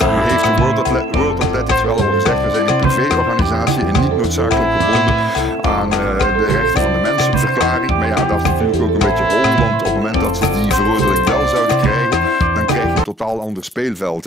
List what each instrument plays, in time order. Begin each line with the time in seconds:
Already playing: transistor combo organ C4
0.01 fingered electric bass A1, transistor combo organ A3 E4, nylon-string guitar C4 E4 A4, trumpet E4, clean electric guitar C5, kick, cross-stick, muted conga, low agogo
0.29 nylon-string guitar E4 A4, clean electric guitar D5, closed hi-hat, muted conga, low conga
0.43 fingered electric bass A2, clean electric guitar C5, cross-stick, low agogo
0.58 clean electric guitar B4, kick, high conga
0.73 clean electric guitar C5
0.85 fingered electric bass C2, nylon-string guitar E4 A4, closed hi-hat, low agogo
1.00 clean electric guitar E5
1.13 fingered electric bass F1, nylon-string guitar C4 F4 A4, transistor combo organ F4, clean electric guitar D5, kick, muted conga
1.41 nylon-string guitar A4, clean electric guitar D5, cross-stick, closed hi-hat, high conga, low agogo
1.46 nylon-string guitar F4
1.57 fingered electric bass A1
1.69 clean electric guitar C5, trumpet C5, kick, cross-stick, low agogo
1.84 clean electric guitar A4
1.98 fingered electric bass G2, clean electric guitar G4, nylon-string guitar A4, trumpet C5, closed hi-hat, muted conga, high conga
2.02 nylon-string guitar F4
2.12 clean electric guitar A4
2.25 fingered electric bass C2, nylon-string guitar G3 D4, transistor combo organ D4 E4, clean electric guitar C5, trumpet D5, kick, cross-stick, muted conga, low agogo
2.30 muted nylon-string guitar stroke
2.54 nylon-string guitar E4, clean electric guitar D5, closed hi-hat, muted conga
2.59 nylon-string guitar D4
2.68 fingered electric bass C3, clean electric guitar C5, cross-stick, low agogo
2.83 clean electric guitar B4, trumpet C5, kick, high conga
2.97 clean electric guitar C5
3.11 fingered electric bass E2, nylon-string guitar D4 E4, cross-stick, closed hi-hat, low agogo
3.26 clean electric guitar E5
3.39 fingered electric bass E2, trumpet G4, clean electric guitar D5, kick, muted conga
3.54 clean electric guitar C5
3.67 nylon-string guitar D4 E4, trumpet G4, clean electric guitar D5, cross-stick, closed hi-hat, high conga, low agogo
3.82 fingered electric bass E2
3.95 clean electric guitar C5, kick, cross-stick, high conga, low agogo
4.11 clean electric guitar A4
4.23 fingered electric bass E2, nylon-string guitar D4 E4, closed hi-hat, muted conga
4.39 clean electric guitar A4
4.51 fingered electric bass A1, transistor combo organ A3, nylon-string guitar C4 E4 A4, trumpet E4, clean electric guitar C5, kick, cross-stick, muted conga, low agogo
4.79 nylon-string guitar E4 A4, clean electric guitar D5, closed hi-hat, muted conga, low conga
4.93 fingered electric bass A2, clean electric guitar C5, cross-stick, low agogo
5.08 clean electric guitar B4, kick, high conga
5.22 muted clean electric guitar stroke
5.35 fingered electric bass C2, nylon-string guitar E4 A4, closed hi-hat, low agogo
5.51 clean electric guitar E5
5.64 fingered electric bass F1, nylon-string guitar C4 F4 A4, transistor combo organ C4 F4, clean electric guitar D5, kick, muted conga
5.78 clean electric guitar C5
5.91 nylon-string guitar F4 A4, clean electric guitar D5, cross-stick, closed hi-hat, low agogo
6.07 fingered electric bass A1
6.20 clean electric guitar C5, trumpet C5, kick, cross-stick, low agogo
6.35 clean electric guitar A4
6.47 fingered electric bass A1, nylon-string guitar F4 A4, clean electric guitar G4, trumpet C5, closed hi-hat, muted conga, high conga
6.63 clean electric guitar A4
6.76 fingered electric bass C2, nylon-string guitar G3 D4 E4, transistor combo organ D4 E4, clean electric guitar C5, trumpet D5, kick, cross-stick, low agogo
7.04 nylon-string guitar D4 E4, clean electric guitar D5, closed hi-hat, muted conga
7.18 fingered electric bass C3, clean electric guitar C5, cross-stick, low agogo
7.33 clean electric guitar B4, trumpet C5, kick, high conga
7.48 clean electric guitar C5
7.60 fingered electric bass E2, nylon-string guitar D4 E4, cross-stick, closed hi-hat, low agogo
7.76 clean electric guitar E5
7.89 fingered electric bass E2, trumpet G4, clean electric guitar D5, kick, muted conga
8.04 clean electric guitar C5
8.16 nylon-string guitar D4 E4, trumpet G4, clean electric guitar D5, cross-stick, closed hi-hat, high conga, low agogo
8.32 fingered electric bass E2
8.45 clean electric guitar C5, kick, cross-stick, high conga, low agogo
8.60 clean electric guitar A4
8.72 fingered electric bass E2, nylon-string guitar E4, clean electric guitar G4, closed hi-hat, muted conga
8.89 clean electric guitar A4
9.00 fingered electric bass A1, transistor combo organ A3, nylon-string guitar E4 A4, trumpet E4, clean electric guitar C5, muted nylon-string guitar stroke, kick, cross-stick, muted conga, low agogo
9.29 nylon-string guitar E4 A4, clean electric guitar E5, closed hi-hat, muted conga
9.44 fingered electric bass A2, clean electric guitar C5, cross-stick, low agogo
9.58 clean electric guitar B4, kick, high conga
9.73 clean electric guitar C5
9.85 fingered electric bass G1, nylon-string guitar E4 A4, closed hi-hat, low agogo
10.02 clean electric guitar E5
10.13 fingered electric bass F1, nylon-string guitar C4 F4 A4, transistor combo organ F4, clean electric guitar D5, kick, muted conga
10.29 clean electric guitar C5
10.42 nylon-string guitar F4 A4, clean electric guitar D5, cross-stick, closed hi-hat, high conga, low agogo
10.57 fingered electric bass A1
10.70 clean electric guitar C5, trumpet C5, kick, cross-stick, low agogo
10.85 clean electric guitar A4
10.98 fingered electric bass B1, nylon-string guitar F4 A4, clean electric guitar G4, trumpet C5, closed hi-hat, muted conga, high conga
11.14 clean electric guitar A4
11.27 fingered electric bass C2, nylon-string guitar G3 D4 E4, transistor combo organ D4 E4, clean electric guitar C5, trumpet D5, kick, cross-stick, muted conga, low agogo
11.54 nylon-string guitar D4 E4, clean electric guitar D5, closed hi-hat, muted conga
11.69 fingered electric bass C3, clean electric guitar C5, cross-stick, low agogo
11.83 clean electric guitar B4, trumpet C5, kick, high conga
11.98 clean electric guitar C5
12.11 fingered electric bass E2, nylon-string guitar D4 E4, trumpet C5, cross-stick, closed hi-hat, low agogo
12.26 clean electric guitar E5
12.40 fingered electric bass E2, clean electric guitar D5, kick, muted conga
12.56 clean electric guitar C5
12.68 nylon-string guitar D4 E4, trumpet G4, clean electric guitar D5, cross-stick, closed hi-hat, high conga, low agogo
12.84 fingered electric bass E2
12.96 trumpet A4, clean electric guitar C5, kick, cross-stick, high conga, low agogo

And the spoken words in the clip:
Aha. Nu heeft de World, Atlet World, Athletics wel al gezegd, we zijn een privéorganisatie en niet noodzakelijk gebonden aan uh, de rechten van de mens verklaring. Maar ja, dat is natuurlijk ook een beetje hol, want op het moment dat ze die veroordeling wel zouden krijgen, dan krijg je een totaal ander speelveld.